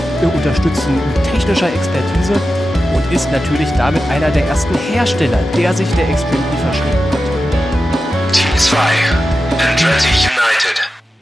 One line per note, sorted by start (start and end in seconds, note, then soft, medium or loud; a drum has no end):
0.00 0.23 B1 medium
0.00 0.34 E3 medium
0.00 0.16 B3 loud
0.00 0.15 D4 loud
0.00 0.13 G#4 loud
0.00 0.18 D5 medium
0.15 0.35 B3 medium
0.15 0.35 D4 medium
0.15 0.34 G#4 medium
0.15 0.40 E5 loud
0.15 crash medium
0.24 0.34 E2 medium
0.34 0.54 D2 loud
0.34 0.75 D3 loud
0.34 0.72 F#3 loud
0.34 0.56 A3 loud
0.34 0.55 D4 loud
0.34 0.53 F#4 loud
0.34 0.58 D5 loud
0.34 crash medium
0.55 0.74 F#2 medium
0.55 0.74 A3 medium
0.55 0.74 D4 medium
0.55 0.75 F#4 medium
0.55 0.79 C#5 loud
0.55 kick medium
0.55 crash medium
0.74 1.03 C#2 loud
0.74 1.13 F#3 medium
0.74 1.14 A3 medium
0.74 1.14 D4 medium
0.74 1.14 F#4 loud
0.74 0.97 B4 medium
0.74 snare loud
0.74 crash medium
0.96 1.15 A4 medium
0.96 crash medium
1.04 1.14 D2 medium
1.14 1.25 E2 loud
1.14 1.51 E3 medium
1.14 1.35 B3 loud
1.14 1.34 D4 loud
1.14 1.32 G#4 loud
1.14 1.35 C#5 loud
1.14 kick loud
1.14 crash medium
1.34 1.54 F2 medium
1.34 1.53 B3 medium
1.34 1.53 D4 medium
1.34 1.54 G#4 medium
1.34 1.53 B4 loud
1.34 kick medium
1.34 crash medium
1.53 1.73 E3 loud
1.53 1.73 B3 loud
1.53 1.73 D4 loud
1.53 1.71 G#4 loud
1.53 1.77 B4 medium
1.53 snare loud
1.53 crash medium
1.72 2.12 F#2 loud
1.72 2.31 F#3 medium
1.72 2.14 A3 medium
1.72 2.13 C#4 loud
1.72 2.12 F#4 loud
1.72 1.96 C#5 loud
1.72 crash medium
1.94 2.37 A4 loud
1.94 crash medium
2.13 2.24 E2 medium
2.13 2.32 A3 medium
2.13 2.33 C#4 medium
2.13 2.33 F#4 medium
2.13 kick loud
2.13 crash medium
2.32 2.72 F#2 medium
2.32 2.72 F#3 medium
2.32 2.73 A3 medium
2.32 2.73 C#4 loud
2.32 2.73 F#4 medium
2.32 2.74 C#5 loud
2.32 snare loud
2.32 crash loud
2.55 crash medium
2.72 2.93 E2 loud
2.72 3.10 E3 medium
2.72 2.93 B3 medium
2.72 2.92 D4 loud
2.72 2.91 G#4 loud
2.72 3.11 E5 loud
2.72 kick loud
2.72 crash medium
2.92 3.42 B1 medium
2.92 3.11 B3 medium
2.92 3.12 D4 medium
2.92 3.13 G#4 medium
2.92 kick medium
2.92 crash medium
3.11 3.51 E3 loud
3.11 3.34 B3 medium
3.11 3.32 D4 loud
3.11 3.31 G#4 loud
3.11 crash medium
3.16 3.56 E5 loud
3.16 snare loud
3.32 3.53 B3 medium
3.32 3.52 D4 medium
3.32 3.52 G#4 medium
3.32 crash medium
3.44 3.53 E2 medium
3.52 3.72 D2 loud
3.52 3.93 D3 loud
3.52 3.91 F#3 loud
3.52 3.74 A3 loud
3.52 3.72 D4 loud
3.52 3.71 F#4 loud
3.52 4.17 F#5 loud
3.52 crash medium
3.72 3.92 F#2 medium
3.72 3.92 A3 medium
3.72 3.93 D4 medium
3.72 3.94 F#4 medium
3.72 kick medium
3.72 crash medium
3.93 4.21 C#2 medium
3.93 4.32 F#3 medium
3.93 4.32 A3 medium
3.93 4.33 D4 medium
3.93 4.33 F#4 medium
3.93 snare loud
3.93 crash medium
4.15 4.37 E5 loud
4.15 crash medium
4.24 4.33 C#2 medium
4.32 4.43 E2 loud
4.32 4.71 E3 medium
4.32 4.54 B3 medium
4.32 4.53 D4 medium
4.32 4.51 G#4 loud
4.32 4.56 D5 loud
4.32 kick loud
4.32 crash medium
4.53 4.73 E2 medium
4.53 4.72 B3 medium
4.53 4.73 D4 medium
4.53 4.74 G#4 medium
4.53 5.73 B4 loud
4.53 kick medium
4.53 crash medium
4.72 4.91 E3 loud
4.72 4.92 B3 medium
4.72 4.92 D4 loud
4.72 4.92 G#4 medium
4.72 snare loud
4.72 crash medium
4.92 5.31 F#2 loud
4.92 5.51 F#3 medium
4.92 5.34 A3 medium
4.92 5.33 C#4 medium
4.92 5.32 F#4 loud
4.92 crash medium
5.14 crash medium
5.24 snare soft
5.33 5.43 E2 medium
5.33 5.52 A3 medium
5.33 5.52 C#4 medium
5.33 5.53 F#4 medium
5.33 kick medium
5.33 crash medium
5.52 5.90 A2 medium
5.52 5.91 F#3 medium
5.52 5.91 A3 medium
5.52 5.92 C#4 medium
5.52 5.92 F#4 medium
5.52 snare loud
5.52 crash medium
5.73 crash medium
5.92 6.12 E2 loud
5.92 6.30 E3 medium
5.92 6.13 B3 medium
5.92 6.12 D4 medium
5.92 6.11 G#4 loud
5.92 kick loud
5.92 crash medium
6.12 6.60 B1 medium
6.12 6.31 B3 medium
6.12 6.32 D4 medium
6.12 6.33 G#4 medium
6.12 6.50 D5 medium
6.12 kick medium
6.12 crash medium
6.32 6.71 E3 medium
6.32 6.53 B3 loud
6.32 6.51 D4 loud
6.32 6.50 G#4 loud
6.32 snare loud
6.32 crash medium
6.51 6.71 B3 medium
6.51 6.71 D4 medium
6.51 6.70 G#4 medium
6.51 6.71 E5 loud
6.51 crash medium
6.62 6.71 E2 medium
6.70 6.91 D2 loud
6.70 7.11 D3 loud
6.70 7.10 F#3 loud
6.70 6.93 A3 loud
6.70 6.91 D4 loud
6.70 6.90 F#4 loud
6.70 6.90 C#5 medium
6.70 6.96 D5 loud
6.70 crash medium
6.84 snare soft
6.91 7.11 F#2 medium
6.91 7.11 A3 medium
6.91 7.12 D4 medium
6.91 7.12 F#4 medium
6.91 7.13 C#5 medium
6.91 7.16 C#5 loud
6.91 kick medium
6.91 crash medium
7.11 7.40 C#2 loud
7.11 7.50 F#3 medium
7.11 7.50 A3 medium
7.11 7.51 D4 medium
7.11 7.51 F#4 medium
7.11 7.37 B4 loud
7.11 7.51 C#5 medium
7.11 snare loud
7.11 crash medium
7.32 7.53 A4 medium
7.32 crash medium
7.42 7.51 D2 medium
7.51 7.61 E2 loud
7.51 7.89 E3 medium
7.51 7.72 B3 loud
7.51 7.71 D4 loud
7.51 7.70 G#4 loud
7.51 7.75 C#5 loud
7.51 7.92 D5 loud
7.51 kick loud
7.51 crash medium
7.71 7.91 E2 medium
7.71 7.90 B3 medium
7.71 7.91 D4 medium
7.71 7.92 G#4 medium
7.71 7.92 B4 medium
7.71 kick medium
7.71 crash medium
7.90 8.09 E3 medium
7.90 8.10 B3 loud
7.90 8.10 D4 medium
7.90 8.10 G#4 loud
7.90 8.10 D5 loud
7.90 snare loud
7.90 crash medium
7.95 8.15 B4 loud
8.10 8.49 F#2 loud
8.10 8.69 F#3 medium
8.10 8.52 A3 medium
8.10 8.51 C#4 medium
8.10 8.52 E4 medium
8.10 8.50 F#4 loud
8.10 8.49 C#5 loud
8.10 8.32 C#5 loud
8.10 crash medium
8.32 8.57 A4 loud
8.32 crash medium
8.50 8.61 E2 medium
8.50 8.71 A3 medium
8.50 8.71 C#4 medium
8.50 8.69 E4 medium
8.50 8.72 F#4 medium
8.50 8.71 C#5 medium
8.50 kick medium
8.50 crash medium
8.55 8.75 B4 loud
8.70 9.08 A2 medium
8.70 9.09 F#3 medium
8.70 9.10 A3 medium
8.70 9.10 C#4 medium
8.70 9.09 E4 medium
8.70 9.10 F#4 medium
8.70 9.10 C#5 medium
8.70 9.13 C#5 loud
8.70 snare loud
8.70 crash medium
8.92 crash medium
9.11 9.30 E2 loud
9.11 9.49 E3 medium
9.11 9.32 B3 loud
9.11 9.30 D4 medium
9.11 9.29 G#4 medium
9.11 9.51 D5 loud
9.11 9.51 E5 loud
9.11 kick loud
9.11 crash medium
9.30 9.78 B1 medium
9.30 9.50 B3 medium
9.30 9.51 D4 medium
9.30 9.52 G#4 medium
9.30 kick medium
9.30 crash medium
9.50 9.88 E3 medium
9.50 9.70 B3 loud
9.50 9.69 D4 loud
9.50 9.68 G#4 loud
9.50 9.68 D5 loud
9.50 9.93 E5 loud
9.50 snare loud
9.50 crash medium
9.69 9.89 B3 medium
9.69 9.89 D4 medium
9.69 9.88 G#4 medium
9.69 9.88 D5 medium
9.69 crash medium
9.80 9.89 E3 medium
9.89 10.09 D2 loud
9.89 10.29 D3 loud
9.89 10.28 F#3 loud
9.89 10.10 A3 loud
9.89 10.09 D4 loud
9.89 10.08 F#4 loud
9.89 10.08 C#5 loud
9.89 10.29 F#5 loud
9.89 crash medium
10.09 10.29 F#2 medium
10.09 10.29 A3 medium
10.09 10.29 D4 medium
10.09 10.29 F#4 medium
10.09 10.29 C#5 medium
10.09 kick medium
10.09 crash medium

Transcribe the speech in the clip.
äh, unterstützen mit technischer Expertise und ist natürlich damit einer der ersten Hersteller, der sich der Extreme E verschrieben hat. Team 2, Andretti United.